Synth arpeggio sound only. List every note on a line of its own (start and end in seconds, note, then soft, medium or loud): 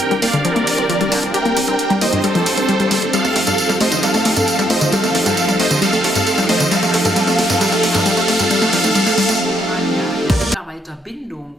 0.11 0.16 G3 loud
0.22 0.29 A#3 medium
0.33 0.36 D3 loud
0.45 0.48 F3 loud
0.56 0.61 A#3 medium
0.78 0.83 C4 medium
0.89 0.94 F3 loud
1.01 1.05 G3 loud
1.12 1.19 D4 loud
1.34 1.39 G4 medium
1.45 1.50 A#3 medium
1.57 1.60 G3 medium
1.68 1.73 C4 medium
1.90 1.95 G3 loud
2.01 2.06 A#3 medium
2.13 2.16 G2 medium
2.24 2.27 G3 loud
2.35 2.38 F3 medium
2.57 2.62 C4 medium
2.69 2.73 G3 loud
2.80 2.85 G3 loud
2.91 2.94 G3 medium
3.13 3.18 G3 medium
3.25 3.29 A3 medium
3.36 3.43 A3 medium
3.47 3.52 G2 medium
3.69 3.74 G3 medium
3.81 3.88 A3 medium
3.92 3.95 D3 medium
4.03 4.08 G3 loud
4.14 4.19 A3 medium
4.25 4.33 A3 medium
4.36 4.41 G2 medium
4.59 4.64 G3 loud
4.70 4.77 A3 medium
4.81 4.84 D3 medium
4.92 4.97 G3 loud
5.03 5.08 A3 medium
5.15 5.22 A3 medium
5.26 5.31 G2 medium
5.48 5.53 G3 loud
5.59 5.67 A3 medium
5.71 5.74 D3 loud
5.82 5.87 G3 loud
5.93 5.98 A3 medium
6.04 6.12 A3 medium
6.15 6.20 G2 medium
6.38 6.43 G3 loud
6.49 6.56 A3 medium
6.60 6.63 D3 loud
6.71 6.76 G3 loud
6.83 6.88 A3 medium
6.94 7.01 A3 medium
7.05 7.10 G2 medium
7.16 7.21 G3 loud
7.27 7.32 A3 medium
7.39 7.46 A3 medium
7.50 7.55 G2 medium
7.61 7.66 G3 loud
7.72 7.77 A3 medium
7.83 7.91 A3 medium
7.95 8.00 G2 medium
8.06 8.11 G3 loud
8.17 8.22 A3 medium
8.28 8.36 A3 medium
8.39 8.44 G2 medium
8.51 8.55 G3 loud
8.62 8.67 A3 medium
8.73 8.78 G3 loud
8.84 8.89 A3 medium
8.95 9.00 G3 loud
9.06 9.11 A3 medium
9.18 9.23 G3 loud
9.29 9.34 A3 medium
10.30 10.35 G3 loud
10.41 10.46 A#3 medium